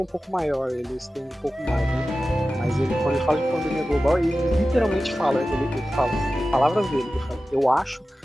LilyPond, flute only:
\new Staff \with { instrumentName = "Flute" } { \time 4/4 \key c \major \tempo 4 = 148 r2. r8 e''8~ | e''4 a''4 g''4 a''4 | g''4. f''4 r4 d''8~ | d''4 a''4 g''8 a''4 b''8~ |
b''2. r4 | }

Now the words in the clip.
é um pouco maior, eles têm um pouco mais, né? Mas uhum. ele, quando ele fala de pandemia global, ele literalmente fala, ele, ele fala, em palavras dele, ele fala, eu acho